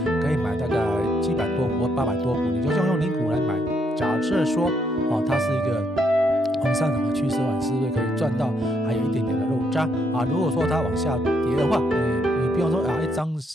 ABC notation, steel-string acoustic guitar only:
X:1
M:4/4
L:1/8
Q:"Swing 16ths" 1/4=91
K:Em
V:1 name="Steel-string acoustic guitar"
E,, B, E B, G, B, E B, | ^D, ^D F D B, D F D | G,, D G D B, D G D | A,, B, E B, C B, E B, |
E,, B, E B, G, B, E B, |]